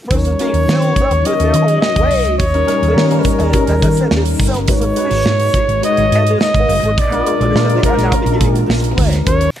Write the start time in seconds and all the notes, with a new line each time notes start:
0.11 D#2 F#3 C#4 D#4 A#4 C#5, kick, closed hi-hat
0.25 closed hi-hat
0.39 F#3 C#4 D#4 A#4, snare, closed hi-hat
0.54 D#2, closed hi-hat
0.68 D#3, snare
0.82 closed hi-hat
0.96 kick, closed hi-hat
1.11 D#2, closed hi-hat
1.24 F#3 C#4 D#4 A#4 D#5, closed hi-hat
1.40 D#2, closed hi-hat
1.54 D#3, closed hi-hat
1.68 closed hi-hat
1.81 D#5, snare
1.96 D#2, kick, closed hi-hat
2.11 B1, open hi-hat
2.25 C#2, closed hi-hat
2.38 D#2 C#5, kick, closed hi-hat
2.53 G3 C#4 D#4 A#4, closed hi-hat
2.66 G3 C#4 D#4 A#4, snare, closed hi-hat
2.82 D#2, closed hi-hat
2.95 D#3 G3 C#4 D#4 A#4, snare
3.10 G3 C#4 D#4 A#4, closed hi-hat
3.19 B4
3.25 A#4, kick, closed hi-hat
3.39 D#2, closed hi-hat
3.52 G3 C#4 D#4 A4, kick, closed hi-hat
3.60 A#4
3.67 D#2, closed hi-hat
3.82 D#3, kick, closed hi-hat
3.97 closed hi-hat
4.11 D#2, snare
4.26 closed hi-hat
4.39 G1, kick, open hi-hat
4.54 snare, closed hi-hat
4.67 G#1 G#3 D#4 F#4 B4 C#5, kick, closed hi-hat
4.81 closed hi-hat
4.95 G#3 D#4 F#4 B4, closed hi-hat
5.11 G#1, closed hi-hat
5.25 G#2, snare
5.39 closed hi-hat
5.54 kick, closed hi-hat
5.68 G#1, closed hi-hat
5.81 G#3 D#4 F#4 B4 D#5, closed hi-hat
5.97 G#1, closed hi-hat
6.12 G#2, closed hi-hat
6.27 closed hi-hat
6.41 D#5, snare
6.54 G#1, kick, closed hi-hat
6.69 F#1, open hi-hat
6.83 G#1, closed hi-hat
6.97 A#1 D5, kick, closed hi-hat
7.11 G#3 D4 F4 A#4, closed hi-hat
7.26 G#3 D4 F4 A#4, closed hi-hat
7.41 A#1, closed hi-hat
7.55 A#2 G#3 D4 F4 A#4, snare
7.68 G#3 D4 F4 A#4, closed hi-hat
7.83 A#4, kick, closed hi-hat
7.97 A#1, snare, closed hi-hat
8.12 G#3 C#4 F4 A#4, kick, closed hi-hat
8.19 D4
8.26 A#1, closed hi-hat
8.40 A#2, kick, closed hi-hat
8.55 closed hi-hat
8.69 A#1, snare
8.84 closed hi-hat
8.98 D2, kick, open hi-hat
9.13 snare, closed hi-hat
9.25 D#2 F#3 C#4 D#4 A#4 C#5, kick, closed hi-hat
9.41 closed hi-hat